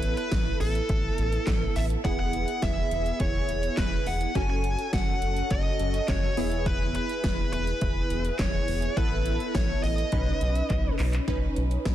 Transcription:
Already playing: A1 B3 E4 A4 B4
0.03 closed hi-hat
0.17 B4, closed hi-hat
0.32 A1, kick, snare, closed hi-hat
0.60 A1 A4, open hi-hat
0.75 closed hi-hat
0.89 A1, kick, closed hi-hat
1.18 A1, closed hi-hat
1.32 closed hi-hat
1.47 A1, kick, snare, clap, closed hi-hat
1.76 A1 E5, open hi-hat
1.90 closed hi-hat
2.05 E1 B3 E4 G#4 F#5, kick, closed hi-hat
2.19 F#5
2.33 closed hi-hat
2.48 closed hi-hat
2.62 E1 E5, kick, snare, closed hi-hat
2.91 E1, closed hi-hat
3.06 closed hi-hat
3.20 E1 C#5, kick, closed hi-hat
3.49 E1, closed hi-hat
3.63 closed hi-hat
3.77 E1 B4, kick, snare, clap, closed hi-hat
4.06 E1 F#5, open hi-hat
4.21 closed hi-hat
4.35 F#1 C#4 F#4 A4 G#5, kick, closed hi-hat
4.50 G#5
4.64 closed hi-hat
4.79 closed hi-hat
4.93 F#1 F#5, kick, snare, closed hi-hat
5.22 F#1, closed hi-hat
5.37 closed hi-hat
5.51 F#1 D#5, kick, closed hi-hat
5.79 F#1, closed hi-hat
5.94 closed hi-hat
6.08 F#1 C#5, kick, snare, clap, closed hi-hat
6.37 E1 B3 E4 G#4, open hi-hat
6.51 closed hi-hat
6.66 B4, kick, closed hi-hat
6.95 B4, closed hi-hat
7.09 closed hi-hat
7.24 E1, kick, snare, closed hi-hat
7.53 E1 B4, closed hi-hat
7.67 closed hi-hat
7.81 E1, kick, closed hi-hat
8.10 E1, closed hi-hat
8.25 closed hi-hat
8.39 E1 C#5, kick, snare, clap, closed hi-hat
8.68 E1, open hi-hat
8.82 closed hi-hat
8.97 A1 B3 E4 A4 B4, kick, closed hi-hat
9.26 closed hi-hat
9.40 closed hi-hat
9.55 A1 C#5, kick, snare, closed hi-hat
9.83 A1 D#5, open hi-hat
9.98 closed hi-hat
10.12 B1 C#4 D#4 B4, kick, closed hi-hat
10.41 B1, closed hi-hat
10.55 closed hi-hat
10.70 B1, kick, clap, closed hi-hat
10.99 B1, clap, open hi-hat
11.13 clap, closed hi-hat
11.28 B1 C#4 D#4 B4, kick, closed hi-hat
11.56 B1, closed hi-hat
11.71 closed hi-hat
11.85 B1, kick, snare, closed hi-hat

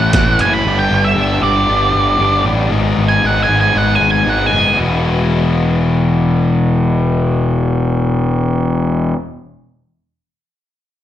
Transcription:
Already playing: A2 E3 A3 C#4 E4 F#5
0.13 A1 A2 E3 A3 C#4 E4, kick, snare, closed hi-hat
0.39 F#1 A2 E3 A3 C#4 E4 G#5, closed hi-hat
0.54 B5
0.65 G1 G2 D3 G3 B3 D4 G4
0.79 G5
0.91 G1
1.05 E5
1.16 G1 G2 D3 G3 B3 D4 G4
1.42 G1 G2 D3 G3 B3 D4 G4 D5
1.68 G1 G2 D3 G3 B3 D4 G4
1.94 G1
2.18 G1 G2 D3 G3 B3 D4 G4
2.44 A1 G2 D3 G3 B3 D4 G4
2.70 G#1 G#2 D#3 G#3 B3 D#4 G#4
2.97 G#1
3.08 G#5
3.22 G#1 G#2 D#3 G#3 B3 D#4 G#4
3.26 F#5
3.43 G#5
3.48 G#1 G#2 D#3 G#3 B3 D#4 G#4
3.61 G#5
3.73 G#1 G#2 D#3 G#3 B3 D#4 G#4 F#5
3.95 G#5
4.01 G#1
4.11 G#5
4.26 G#1 G#2 D#3 G#3 B3 D#4 G#4 F#5
4.46 G#5
4.51 F#1 G#2 D#3 G#3 B3 D#4 G#4
4.75 E1 E2 B2 E3 G#3 B3 E4

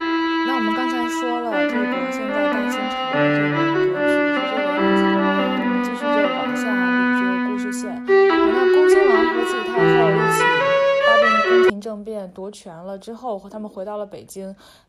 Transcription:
Already playing: E4
1.52 D4
1.72 B3
1.92 C4
2.31 D4
2.52 B3
2.71 C4
3.12 D3 D4
3.55 E4
3.75 F#4
3.95 D4
4.36 C4
4.57 D4
4.77 G3 E4
5.18 D4
5.39 C4
5.60 B3
6.03 D4
6.24 C4
6.45 B3
8.08 G4
8.29 E4
8.49 F#4
8.91 G4
9.14 E4
9.34 F#4
9.77 E3 G4
10.19 A4
10.39 B4
10.60 C#5
11.03 D5
11.25 E5
11.47 F#4

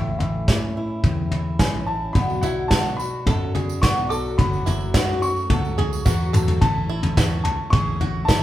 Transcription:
Already playing: A1 A2 A3 E5
0.19 A1 E3 E5, floor tom
0.48 A2 C#4, kick, snare
0.77 E4
1.04 E2 A2, kick, floor tom
1.32 E4, floor tom
1.59 A1 C#4 G#5, kick, snare
1.86 E4 A5
2.13 B1 B2 F#3 B3 D4 F#4 B5, kick, floor tom, tambourine
2.30 tambourine
2.41 B1 E4 F#5, floor tom, tambourine
2.68 B2 B3 D4 F#4 A5, kick, snare, tambourine
2.72 F#4
2.85 tambourine
2.97 D4 F#4 B5, tambourine
3.01 B3
3.26 F#2 F#3 B3 D4 F#4 A4, kick, floor tom, tambourine
3.55 B3 D4 F#4 G#4, floor tom, tambourine
3.69 tambourine
3.82 B1 B2 F#3 B3 D4 F#4 C#6, kick, snare, tambourine
3.97 tambourine
4.09 A4 D6, tambourine
4.25 tambourine
4.38 F#1 F#2 C#3 F#3 A3 C#4 F#4 B5, kick, floor tom, tambourine
4.53 tambourine
4.66 F#1 E4, floor tom, tambourine
4.81 tambourine
4.94 F#2 C#3 F#3 A3 C#4 F#4, kick, snare, tambourine
5.22 F#3 A3 C#4 F#4 C#6, tambourine
5.36 tambourine
5.50 C#2 F#3 A3 C#4 F#4 A4, kick, floor tom, tambourine
5.65 tambourine
5.78 F#3 A3 C#4 F#4 G#4, floor tom
5.93 tambourine
6.05 E2 F#2 C#3 F#3 A3 C#4 F#4, kick, snare, tambourine
6.20 tambourine
6.33 A4, mid tom, tambourine
6.48 floor tom, tambourine
6.61 A1 A2 E3 A3 C#4 E4 A5, kick, floor tom
6.89 E4
7.03 floor tom
7.17 E2 E3 A3 C#4 E4 F#4, kick, snare, tambourine
7.44 C#2 A5, floor tom
7.70 A1 E3 A3 C#4 G#4 C#6, kick, floor tom
7.74 E4
8.00 A3 C#4 E4 F#4, floor tom
8.25 A1 A3 E4 A5, kick, snare, tambourine
8.29 C#4 E4

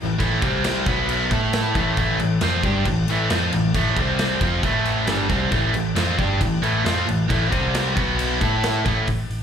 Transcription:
Already playing: A2 E3
0.00 A1
0.19 A1 A2 E3 A3, kick, crash
0.42 C2 C3 G3 C4, kick, crash
0.64 snare, crash
0.86 B1 B2 F#3 B3, kick, crash
1.09 crash
1.31 A2 A3 E4 A4, kick, crash
1.53 snare, crash
1.75 A1 A2 E3 A3, kick, crash
1.97 A1 A2 E3 A3, kick, crash
2.19 A1 A2 E3, crash
2.41 F2 F3 C4 F4, snare, crash
2.63 G2 G3 D4 G4, kick, crash
2.85 A1 A2 E3, kick, crash
3.08 A1 A2 E3 A3, crash
3.30 F2 F3 C4 F4, snare, crash
3.52 A1 A2 E3, crash
3.74 A1 A2 E3 A3, kick, crash
3.96 C2 C3 G3 C4, kick, crash
4.19 snare, crash
4.41 F2 F3 C4 F4, kick, crash
4.63 A1 A2 E3 A3, kick, crash
4.85 crash
5.07 G1 G2 D3 G3, snare, crash
5.30 C2 C3 G3 C4, kick, crash
5.51 A1 A2 E3 A3, kick, crash
5.73 A1 A2 E3, crash
5.95 F2 F3 C4 F4, snare, crash
6.18 G2 G3 D4 G4, kick, crash
6.41 A1 A2 E3, kick, crash
6.62 A1 A2 E3 A3, crash
6.85 F2 F3 C4 F4, snare, crash
7.08 A1 A2 E3, crash
7.29 A1 A2 E3 A3, kick, crash
7.51 C2 C3 G3 C4, kick, crash
7.74 snare, crash
7.95 B1 B2 F#3 B3, kick, crash
8.19 crash
8.41 A2 A3 E4 A4, kick, crash
8.63 snare, crash
8.85 A1 A2 E3 A3, kick, crash
9.08 A1, kick, open hi-hat
9.30 A1, open hi-hat

